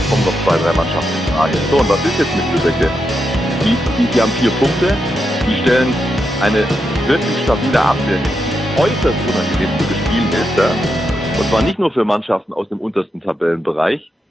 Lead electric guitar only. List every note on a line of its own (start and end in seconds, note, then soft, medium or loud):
0.00 0.45 B3 medium
0.00 0.48 B4 loud
0.48 0.97 D#4 medium
0.48 0.99 D#5 loud
1.00 1.25 D#4 medium
1.00 1.27 D#5 loud
1.26 1.51 C#4 medium
1.26 1.53 C#5 medium
1.53 1.77 B3 medium
1.53 1.80 B4 medium
1.79 2.03 G#4 medium
1.79 2.03 G#5 medium
2.04 2.52 F#4 medium
2.04 2.56 F#5 loud
2.56 2.92 E4 medium
2.56 2.95 E5 medium
2.96 3.07 E4 medium
2.96 3.09 E5 medium
3.08 3.57 C#4 medium
3.08 3.61 C#5 loud
3.62 3.85 B3 medium
3.62 3.87 B4 loud
3.87 4.10 C#4 medium
3.87 4.10 C#5 medium
4.11 4.59 B3 medium
4.11 4.59 B4 loud
4.65 5.13 D#4 medium
4.65 5.12 D#5 medium
5.16 5.40 C#4 medium
5.16 5.42 C#5 loud
5.43 5.66 B3 medium
5.43 5.66 B4 loud
5.67 5.91 B3 medium
5.67 5.92 B4 loud
5.92 6.16 C#4 medium
5.92 6.16 C#5 medium
6.18 6.42 B3 medium
6.18 6.42 B4 loud
6.45 6.93 A#3 medium
6.45 6.96 A#4 medium
6.96 7.20 G#3 medium
6.96 7.22 G#4 medium
7.22 7.96 G#3 medium
7.22 8.02 G#4 medium
7.99 8.23 C#4 medium
7.99 8.25 C#5 medium
8.26 8.50 B3 medium
8.26 8.50 B4 loud
8.51 8.75 C#4 medium
8.51 8.76 C#5 medium
8.76 9.25 D#4 medium
8.76 9.26 D#5 medium
9.27 9.52 D#4 medium
9.27 9.53 D#5 loud
9.54 9.79 C#4 medium
9.54 9.79 C#5 medium
9.80 10.04 B3 medium
9.80 10.07 B4 loud
10.05 10.29 G#4 medium
10.05 10.32 G#5 medium
10.31 10.80 F#4 medium
10.31 10.80 F#5 medium
10.83 11.19 E4 medium
10.83 11.20 E5 medium
11.22 11.34 E4 medium
11.22 11.34 E5 medium
11.34 11.59 C#4 medium
11.34 11.60 C#5 loud
11.60 11.74 E4 medium
11.60 11.74 E5 loud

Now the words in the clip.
Kommen noch zwei, drei Mannschaften in Frage. So, und was ist jetzt mit Lübbecke? Die, die, die haben vier Punkte, die stellen eine wirklich stabile Abwehr hin, die äußerst unangenehm zu bespielen ist. Ja? Und zwar nicht nur für Mannschaften aus dem untersten Tabellenbereich.